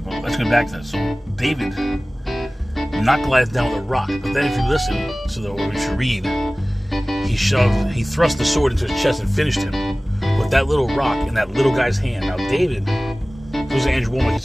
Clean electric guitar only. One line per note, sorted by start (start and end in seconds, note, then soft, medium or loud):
0.11 0.17 D4 medium
0.11 0.17 E4 medium
0.11 0.17 A4 medium
0.28 0.33 D4 medium
0.28 0.34 E4 medium
0.28 0.34 A4 medium
0.44 0.62 D4 medium
0.44 0.62 E4 medium
0.44 0.62 A4 medium
0.94 1.11 D4 medium
0.94 1.11 E4 medium
0.94 1.11 A4 medium
1.43 1.49 B3 medium
1.43 1.49 D4 medium
1.43 1.49 G4 medium
1.61 1.66 B3 medium
1.61 1.66 D4 medium
1.61 1.66 G4 medium
1.77 1.93 B3 medium
1.77 1.94 D4 medium
1.77 1.94 G4 medium
2.27 2.44 B3 medium
2.27 2.44 E4 medium
2.27 2.44 G4 medium
2.76 2.82 D4 medium
2.76 2.82 E4 medium
2.76 2.83 A4 medium
2.93 2.99 D4 medium
2.93 2.99 E4 medium
2.93 2.99 A4 medium
3.09 3.27 D4 medium
3.09 3.27 E4 medium
3.09 3.27 A4 medium
3.59 3.76 D4 medium
3.59 3.77 E4 medium
3.59 3.77 A4 medium
4.08 4.15 D4 medium
4.08 4.15 G4 medium
4.08 4.15 B4 medium
4.25 4.31 D4 medium
4.25 4.31 G4 medium
4.25 4.32 B4 medium
4.41 4.58 D4 medium
4.41 4.59 G4 medium
4.41 4.59 B4 medium
4.41 4.58 F#5 medium
4.58 4.74 G5 medium
4.76 4.91 F#5 medium
4.91 5.09 E4 medium
4.91 5.09 G4 medium
4.91 5.10 B4 medium
4.91 5.07 E5 medium
5.08 5.24 D5 medium
5.58 5.64 D4 medium
5.58 5.65 E4 medium
5.58 5.65 A4 medium
5.74 5.92 D4 medium
5.74 5.92 E4 medium
5.74 5.93 A4 medium
6.24 6.48 D4 medium
6.24 6.48 E4 medium
6.24 6.48 A4 medium
6.92 6.97 D4 medium
6.92 6.97 G4 medium
6.92 6.98 B4 medium
7.08 7.25 D4 medium
7.08 7.24 G4 medium
7.08 7.25 B4 medium
7.57 7.80 E4 medium
7.57 7.81 G4 medium
7.57 7.81 B4 medium
8.23 8.30 D4 medium
8.23 8.30 E4 medium
8.23 8.30 A4 medium
8.40 8.57 D4 medium
8.40 8.58 E4 medium
8.40 8.58 A4 medium
8.89 9.13 D4 medium
8.89 9.13 E4 medium
8.89 9.13 A4 medium
9.56 9.62 D4 medium
9.56 9.62 G4 medium
9.56 9.62 B4 medium
9.73 9.90 D4 medium
9.73 9.90 G4 medium
9.73 9.90 B4 medium
10.22 10.46 E4 medium
10.22 10.46 G4 medium
10.22 10.46 B4 medium
10.89 10.95 D4 medium
10.89 10.95 E4 medium
10.89 10.95 A4 medium
11.05 11.22 D4 medium
11.05 11.23 E4 medium
11.05 11.23 A4 medium
11.55 11.78 D4 medium
11.55 11.79 E4 medium
11.55 11.79 A4 medium
12.21 12.27 D4 medium
12.21 12.28 G4 medium
12.21 12.28 B4 medium
12.38 12.55 D4 medium
12.38 12.55 G4 medium
12.38 12.55 B4 medium
12.87 13.11 E4 medium
12.87 13.11 G4 medium
12.87 13.11 B4 medium
13.54 13.60 D4 medium
13.54 13.60 E4 medium
13.54 13.60 A4 medium
13.70 13.88 D4 medium
13.70 13.88 E4 medium
13.70 13.88 A4 medium
14.19 14.37 D4 medium
14.19 14.37 E4 medium
14.19 14.37 A4 medium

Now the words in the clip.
But let's go back to that. So David knocked Goliath down with a rock, but then if you listen to the what we should read, he shoved he thrust the sword into his chest and finished him. with that little rock in that little guy's hand. Now, David, who's Andrew Wommack, he's